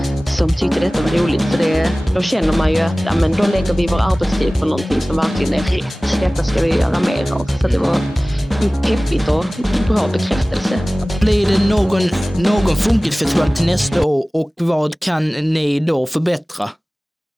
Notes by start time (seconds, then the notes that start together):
Already playing: C#2
0.04 C#3, closed hi-hat, shaker
0.16 shaker
0.27 C#2 C#3, closed hi-hat, shaker
0.39 C3, kick, shaker
0.49 kick, closed hi-hat, shaker
0.61 C#2 C#4, shaker
0.72 snare, closed hi-hat, shaker
0.84 shaker
0.94 G#1 C#3, snare, closed hi-hat, shaker
1.06 snare, closed hi-hat, shaker
1.16 C#3, snare, closed hi-hat, shaker
1.29 C#2 G#3, shaker
1.39 snare, closed hi-hat, shaker
1.51 C#4, snare, closed hi-hat, shaker
1.62 snare, closed hi-hat, shaker
1.74 C#2, closed hi-hat, shaker
1.84 C#3, snare, closed hi-hat, shaker
1.97 shaker
2.07 F#1 F#3, kick, closed hi-hat, shaker
2.19 F3, snare, shaker
2.30 closed hi-hat, shaker
2.42 F#1 F#3, snare, shaker
2.52 snare, closed hi-hat, shaker
2.64 kick
2.75 F#2 F#3, snare, closed hi-hat, shaker
2.87 shaker
2.97 F#3, closed hi-hat, shaker
3.09 F#1 C4, snare, shaker
3.20 kick, closed hi-hat, shaker
3.32 F#3, snare, shaker
3.42 snare, closed hi-hat, shaker
3.55 F#1, shaker
3.65 F#3, closed hi-hat, shaker
3.78 shaker
3.88 F#1 F#3, closed hi-hat, shaker
3.99 F3, kick, shaker
4.10 kick, closed hi-hat, shaker
4.22 F#1 F#3, snare, shaker
4.32 snare, closed hi-hat, shaker
4.55 F#2 F#3, kick, closed hi-hat, shaker
4.68 shaker
4.78 F#3, closed hi-hat, shaker
4.90 F#1 C4, snare, shaker
5.01 closed hi-hat, shaker
5.13 F#3, shaker
5.22 snare, closed hi-hat, shaker
5.35 F#1, snare, shaker
5.45 F#3, closed hi-hat, shaker
5.57 snare, shaker
5.67 C#2 C#3, kick, closed hi-hat, shaker
5.80 C3, snare, shaker
5.90 closed hi-hat, shaker
6.03 C#2 C#4, snare, shaker
6.13 snare, closed hi-hat, shaker
6.25 kick
6.36 G#1 C#3, closed hi-hat, shaker
6.48 snare, shaker
6.57 C#3, closed hi-hat, shaker
6.71 C#2 G3, snare, shaker
6.81 kick, closed hi-hat, shaker
6.93 C#4, snare, shaker
7.03 snare, closed hi-hat, shaker
7.15 C#2, shaker
7.26 C#3, closed hi-hat, shaker
7.38 shaker
7.48 C#2 C#3, closed hi-hat, shaker
7.61 C3, kick, shaker
7.70 kick, closed hi-hat, shaker
7.83 C#2 C#4, snare, shaker
7.93 snare, closed hi-hat, shaker
8.16 G#1 C#3, kick, closed hi-hat, shaker
8.28 shaker
8.39 C#3, closed hi-hat, shaker
8.50 C#2 G3, snare, shaker
8.61 closed hi-hat, shaker
8.74 C#4, shaker
8.83 snare, closed hi-hat, shaker
8.96 G#1, snare, shaker
9.06 C#3, closed hi-hat, shaker
9.18 snare, shaker
9.29 F#1 F#3, kick, closed hi-hat, shaker
9.41 F3, snare, shaker
9.51 closed hi-hat, shaker
9.64 F#1 F#3, snare, shaker
9.73 snare, closed hi-hat, shaker
9.87 kick
9.96 F#2 F#3, snare, closed hi-hat, shaker
10.09 shaker
10.19 F#3, closed hi-hat, shaker
10.31 F#1 C4, snare, shaker
10.41 kick, closed hi-hat, shaker
10.54 F#3, snare, shaker
10.64 snare, closed hi-hat, shaker
10.76 F#1, shaker
10.87 F#3, closed hi-hat, shaker
10.99 shaker
11.09 F#1 F#3, closed hi-hat, shaker
11.21 F3, kick, shaker
11.32 kick, closed hi-hat, shaker
11.44 F#1 F#3, snare, shaker
11.54 snare, closed hi-hat, shaker
11.77 F#2 F#3, kick, closed hi-hat, shaker
11.89 shaker
12.00 F#3, closed hi-hat, shaker
12.12 F#1 C4, snare, shaker
12.22 closed hi-hat, shaker
12.34 F#3, shaker
12.44 snare, closed hi-hat, shaker
12.57 F#1, snare, shaker
12.67 F#3, closed hi-hat, shaker
12.80 snare, shaker
12.89 C#2 C#3, kick, closed hi-hat, shaker
13.02 C3, snare, shaker
13.12 closed hi-hat, shaker
13.25 C#2 C#4, snare, shaker
13.35 snare, closed hi-hat, shaker
13.47 kick
13.57 G#1 C#3, closed hi-hat, shaker
13.69 shaker
13.80 C#3, closed hi-hat, shaker
13.92 C#2 G3, snare, shaker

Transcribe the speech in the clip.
som tyckte detta var roligt. Så det, då känner man ju att ja, men då lägger vi vår arbetstid på någonting som verkligen är rätt. Detta ska vi göra mer av. Så mm. det var peppigt och bra bekräftelse. Blir det någon, någon funkisfestival till nästa år och vad kan ni då förbättra?